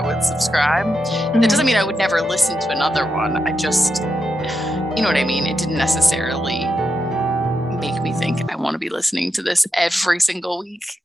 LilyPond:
<<
  \new Staff \with { instrumentName = "Harp" } { \time 4/4 \key e \minor \tempo 4 = 84 <c'' e'' fis''>4 <b' d''>16 <a' c''>16 <b' d''>8 <a' c''>8. <b' d''>16 <a' c''>16 <g' b'>16 <fis' a'>16 <e' g'>16 | <dis' fis'>4 <fis' a'>16 <a' c''>16 <g' b'>16 <a' c''>16 <fis' b'>8. <b' dis''>16 <a' c''>4 | <g' b'>4~ <g' b'>16 <e' g'>16 <fis' a'>8 <e' g'>2 | }
  \new Staff \with { instrumentName = "Harp" } { \clef bass \time 4/4 \key e \minor <e, e'>8 a8 <a c'>8 e8 a8 e8 <a c'>8 a8 | dis,8 fis8 <a b>8 dis8 dis,8 fis8 <a b>8 dis8 | e,8 e8 <g b>8 b,8 e8 b,8 <g b>8 e8 | }
>>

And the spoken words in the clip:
would subscribe. Mm-hmm. That doesn't mean I would never listen to another one. I just, you know what I mean? It didn't necessarily make me think I want to be listening to this every single week